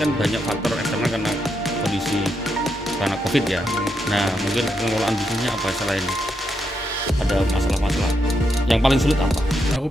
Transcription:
Already playing: ambient pad G2 F3 A#3 A5, supersaw synth D4 G4 A4 A#4 A5, synth pluck C6, riser
0.05 closed hi-hat
0.25 kick, snare, closed hi-hat
0.35 supersaw synth D4 G4 A4 A#4 F5
0.45 closed hi-hat
0.48 closed hi-hat
0.51 closed hi-hat
0.65 ambient pad A#2 D4, supersaw synth D4 F4 A4 A#4 F5, kick, snare, closed hi-hat
0.85 snare, closed hi-hat, high woodblock
0.95 supersaw synth D4 F4 A4 A#4 F5
1.05 kick, snare, closed hi-hat
1.25 supersaw synth D4 F4 A4 A#4 F5, snare, closed hi-hat
1.29 closed hi-hat
1.32 closed hi-hat
1.45 supersaw synth D4, synth pluck F5, kick, snare, closed hi-hat
1.66 snare, closed hi-hat
1.76 supersaw synth D4 F4 A4 A#4 F5
1.86 synth pluck G5, kick, snare, closed hi-hat
2.06 supersaw synth D4 F4 A4 A#4 F5, snare, closed hi-hat
2.09 closed hi-hat
2.13 closed hi-hat
2.26 ambient pad G2 A#3, supersaw synth F4 F5, kick, snare, closed hi-hat
2.46 snare, closed hi-hat, high woodblock
2.56 supersaw synth D4 F4 A4 A#4 F5, synth pluck A#5
2.66 kick, snare, closed hi-hat
2.86 supersaw synth D4 F4 A4 A#4 F5, snare, closed hi-hat
2.90 closed hi-hat
2.93 closed hi-hat
3.06 supersaw synth D4 F4 A4 F5, synth pluck G5, kick, snare, closed hi-hat
3.17 synth pluck G5
3.27 snare, closed hi-hat
3.37 supersaw synth D4 F4 A4 A#4 F5
3.47 kick, snare, closed hi-hat
3.57 high woodblock
3.67 supersaw synth D4 F4 A4 A#4 F5, synth pluck C6, snare, closed hi-hat
3.70 closed hi-hat
3.74 synth pluck C6, closed hi-hat, high woodblock
3.87 ambient pad D2 D3 C4 F4, supersaw synth D4 F4 A4 F5, kick, snare, closed hi-hat
3.97 snare
4.07 snare, closed hi-hat, high woodblock
4.17 supersaw synth D4 F4 A4 F5, snare
4.27 kick, snare, closed hi-hat
4.37 snare
4.47 snare, closed hi-hat
4.51 closed hi-hat
4.54 supersaw synth D4 F4 A4 F5, snare, closed hi-hat
4.67 synth pluck F5, kick, snare, closed hi-hat
4.78 snare
4.88 snare, closed hi-hat
4.98 supersaw synth D4 F4 A4 F5, snare
5.08 supersaw synth D4 F4 A4, synth pluck G5, kick, snare, closed hi-hat
5.18 snare
5.28 snare, closed hi-hat
5.31 closed hi-hat
5.35 supersaw synth D4 F4 A4 F5, snare, closed hi-hat
5.48 ambient pad G2 F3 A#3 A4, supersaw synth D4 A4 A#4, synth pluck C6, kick, snare, closed hi-hat
5.58 synth pluck C6, snare
5.68 supersaw synth D4 F4 A4 A#4 F5, snare, closed hi-hat, high woodblock
5.79 snare
5.88 supersaw synth D4 F4 A4 A#4 F5, kick, snare, closed hi-hat
5.99 snare
6.08 supersaw synth D4 F4 A4 A#4 F5, synth pluck C6, snare, closed hi-hat
6.12 closed hi-hat
6.15 snare, closed hi-hat
6.29 supersaw synth D4 F4 A4 A#4 F5, kick, snare, closed hi-hat, reverse cymbal
6.39 snare
6.49 supersaw synth D4 F4 A4 A#4 F5, snare, closed hi-hat
6.59 snare
6.69 supersaw synth D4 F4 A4 A#4 F5
6.89 supersaw synth D4 F4 A4 A#4 F5
7.09 808-style bass A#1, ambient pad F3 A#3 D4, supersaw synth D4 F4 A4, kick, closed hi-hat, crash, sub drop
7.29 closed hi-hat, high woodblock
7.39 808-style bass A#1, supersaw synth D4 F4 A4 A#4 F5
7.50 closed hi-hat
7.70 808-style bass A#1, supersaw synth D4 A#4, kick, closed hi-hat
7.73 closed hi-hat
7.76 closed hi-hat
7.90 snare, closed hi-hat
8.00 808-style bass A#1, supersaw synth D4 F4 A4 A#4 A5
8.10 closed hi-hat
8.30 closed hi-hat
8.40 808-style bass A#1, supersaw synth D4 F4 A4 A#4 F5
8.50 closed hi-hat
8.54 closed hi-hat
8.57 closed hi-hat
8.70 808-style bass G1, ambient pad G3 A#3 F4 A5, supersaw synth D4 G4 A4 A#4 F5, kick, closed hi-hat
8.90 closed hi-hat, high woodblock
9.01 808-style bass G1, supersaw synth D4 G4 A4 A#4 F5
9.11 closed hi-hat
9.31 808-style bass G1, supersaw synth D4 G4 A4 A#4, kick, closed hi-hat
9.34 closed hi-hat
9.37 closed hi-hat
9.51 snare, closed hi-hat
9.61 808-style bass G1, supersaw synth D4 G4 A4 A#4 A5
9.71 snare, closed hi-hat

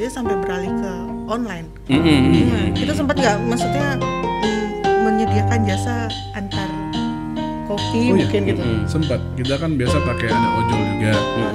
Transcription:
Already playing: upright bass D#2, nylon-string guitar D#4 G4, steel-string acoustic guitar A#4
0.24 upright bass A#1, nylon-string guitar G4
0.66 upright bass A#1, nylon-string guitar A#3
1.08 muted nylon-string guitar stroke
1.91 upright bass F1, nylon-string guitar F2 F3 G#3 C4 F4, tambourine
2.34 tambourine
2.75 muted nylon-string guitar stroke, tambourine
3.16 upright bass C2, nylon-string guitar F3, steel-string acoustic guitar G#5, tambourine
3.59 upright bass C2, nylon-string guitar G#3, steel-string acoustic guitar F5, tambourine
3.80 steel-string acoustic guitar D#5
4.01 nylon-string guitar C4, steel-string acoustic guitar C5, tambourine
4.23 steel-string acoustic guitar A#4
4.42 steel-string acoustic guitar G#4, muted nylon-string guitar stroke, tambourine
4.84 steel-string acoustic guitar G4, tambourine
5.26 upright bass G1, nylon-string guitar G2, tambourine
5.69 tambourine
6.10 muted nylon-string guitar stroke, tambourine
6.51 upright bass A#1, nylon-string guitar D#3, tambourine
6.93 upright bass A#1, nylon-string guitar A#3, tambourine
7.36 nylon-string guitar D#4, tambourine
7.77 nylon-string guitar G#2, tambourine
8.19 nylon-string guitar G2, tambourine
8.61 upright bass F1, nylon-string guitar F2, tambourine
9.02 tambourine
9.45 muted nylon-string guitar stroke, tambourine
9.86 upright bass F2, nylon-string guitar F3, steel-string acoustic guitar C5, tambourine
10.28 upright bass F2, nylon-string guitar A#3, steel-string acoustic guitar A#4, tambourine
10.70 nylon-string guitar D4, steel-string acoustic guitar G#4, tambourine
11.12 nylon-string guitar C3, steel-string acoustic guitar C5, tambourine

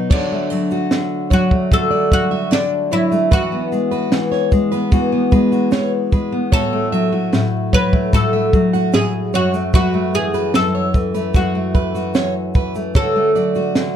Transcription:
Already playing: steel-string acoustic guitar B2 F#3 B3 D#4 F#4
0.10 steel-string acoustic guitar D3 F#4 C#5, oud D4, kick, crash
0.32 steel-string acoustic guitar A3
0.50 steel-string acoustic guitar F#3 D5, shaker
0.71 steel-string acoustic guitar F#4, shaker
0.91 steel-string acoustic guitar D3, snare, shaker
1.30 steel-string acoustic guitar F#3 C#5, oud F#4, kick, shaker
1.51 steel-string acoustic guitar A3, kick
1.72 steel-string acoustic guitar D3 F#4, oud A4, kick, shaker
1.91 steel-string acoustic guitar A3 D5
2.12 steel-string acoustic guitar F#3, oud F#4, kick, shaker
2.31 steel-string acoustic guitar F#4 E5
2.51 steel-string acoustic guitar D3 D5, oud D4, snare, shaker
2.92 steel-string acoustic guitar F#3 C#5, oud E4, shaker
3.12 steel-string acoustic guitar A3, shaker
3.31 steel-string acoustic guitar E3 F#4 B4, oud F#4, kick, shaker
3.52 steel-string acoustic guitar B3
3.72 steel-string acoustic guitar G#3, shaker
3.91 steel-string acoustic guitar F#4 B4, shaker
4.12 steel-string acoustic guitar E3, snare, shaker
4.32 steel-string acoustic guitar C#5, snare
4.52 steel-string acoustic guitar G#3, kick, shaker
4.72 steel-string acoustic guitar B3 B4, shaker
4.92 steel-string acoustic guitar E3 F#4, kick, shaker
5.12 steel-string acoustic guitar B3
5.32 steel-string acoustic guitar G#3 B4, kick, shaker
5.52 steel-string acoustic guitar F#4, shaker
5.71 steel-string acoustic guitar E3 C#5, snare, shaker
6.12 steel-string acoustic guitar G#3 B4, kick, shaker
6.32 steel-string acoustic guitar B3
6.52 steel-string acoustic guitar A2 F#4 C#5, oud A4, kick, shaker
6.73 steel-string acoustic guitar A3
6.92 steel-string acoustic guitar F#3 E5, shaker
7.12 steel-string acoustic guitar F#4
7.33 steel-string acoustic guitar A2, snare, shaker
7.73 steel-string acoustic guitar F#3 C#5, oud B4, kick, shaker
7.93 steel-string acoustic guitar A3, kick
8.13 steel-string acoustic guitar A2 F#4, oud A4, kick, shaker
8.33 steel-string acoustic guitar A3 E5
8.53 steel-string acoustic guitar F#3, kick, shaker
8.73 steel-string acoustic guitar F#4 F#5, shaker
8.93 steel-string acoustic guitar A2 E5, oud G#4, snare, shaker
9.34 steel-string acoustic guitar F#2 C#5, oud F#4, shaker
9.54 steel-string acoustic guitar A3, shaker
9.74 steel-string acoustic guitar F#2 F#4 B4, oud F#4, kick, shaker
9.94 steel-string acoustic guitar A3
10.14 steel-string acoustic guitar E3, oud G#4, shaker
10.34 steel-string acoustic guitar F#4 B4, shaker
10.54 steel-string acoustic guitar F#2, oud A4, snare, shaker
10.75 steel-string acoustic guitar C#5
10.94 steel-string acoustic guitar E3, kick, shaker
11.15 steel-string acoustic guitar A3 B4, shaker
11.34 steel-string acoustic guitar F#2 F#4, oud F#4, kick, shaker
11.55 steel-string acoustic guitar A3
11.75 steel-string acoustic guitar E3 B4, kick, shaker
11.95 steel-string acoustic guitar F#4, shaker
12.14 steel-string acoustic guitar F#2 C#5, snare, shaker
12.55 steel-string acoustic guitar E3 B4, kick, shaker
12.75 steel-string acoustic guitar A3, shaker
12.95 steel-string acoustic guitar D3 F#4 C#5, oud A4, kick, shaker
13.16 steel-string acoustic guitar A3
13.35 steel-string acoustic guitar F#3 D5, shaker
13.55 steel-string acoustic guitar F#4, shaker
13.75 steel-string acoustic guitar D3, snare, shaker

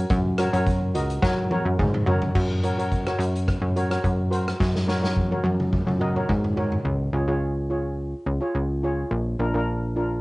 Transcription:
Already playing: steel pan F#4 A#4 C#5
0.10 analog synth bass F#2, kick, closed hi-hat
0.38 steel pan F#4 A#4 C#5, cross-stick, closed hi-hat
0.53 analog synth bass F#2, steel pan F#4 A#4 C#5, closed hi-hat
0.67 kick, closed hi-hat
0.94 analog synth bass C#2, steel pan F#4 A#4 D#5, closed hi-hat
1.10 closed hi-hat
1.22 analog synth bass F#3, steel pan F#4 A#4 C#5, kick, snare
1.51 steel pan F#4 A#4 C#5, high tom
1.65 analog synth bass F#2
1.79 analog synth bass G#2, kick, mid tom
1.94 mid tom
2.06 analog synth bass F#2, steel pan F#4 A#4 C#5, floor tom
2.22 floor tom
2.35 analog synth bass F#2, kick, crash
2.63 steel pan F#4 A#4 C#5, closed hi-hat
2.78 steel pan F#4 A#4 C#5, closed hi-hat
2.92 kick, closed hi-hat
3.07 steel pan F#4 A#4 C#5, cross-stick
3.19 analog synth bass F#2, closed hi-hat
3.36 closed hi-hat
3.48 kick, cross-stick, closed hi-hat
3.62 analog synth bass F#2
3.76 steel pan F#4 A#4 C#5, closed hi-hat
3.90 steel pan F#4 A#4 C#5, cross-stick, closed hi-hat
4.04 analog synth bass F#2, kick, closed hi-hat
4.31 steel pan F#4 A#4 C5, closed hi-hat
4.48 cross-stick, closed hi-hat
4.60 analog synth bass F#2, kick, snare
4.75 snare
4.87 steel pan F#4 A#4 C#5, snare
5.02 steel pan F#4 A#4 C#5, snare
5.17 kick, high tom
5.31 steel pan F#4 A#4 C#5, high tom
5.44 analog synth bass F#2, high tom
5.60 mid tom
5.73 kick, mid tom
5.87 analog synth bass F#2, mid tom
6.00 steel pan F#4 A#4 D#5, mid tom
6.16 steel pan F#4 A#4 C#5, mid tom
6.29 analog synth bass G#2, kick, mid tom
6.44 floor tom
6.56 steel pan F#4 A#4 C#5, floor tom
6.72 floor tom
6.85 analog synth bass C#2
7.13 analog synth bass C#2, steel pan F4 G#4 C#5
7.28 analog synth bass C#2, steel pan F4 G#4 C#5
7.70 steel pan F4 G#4 C#5
8.26 analog synth bass C#2
8.41 steel pan F4 G#4 C#5
8.55 analog synth bass C#2
8.83 steel pan F4 G#4 C#5
9.11 analog synth bass A#1
9.39 analog synth bass A#1, steel pan D4 F4 A#4
9.54 analog synth bass A#1, steel pan D4 F4 A#4
9.96 steel pan D4 F4 A#4

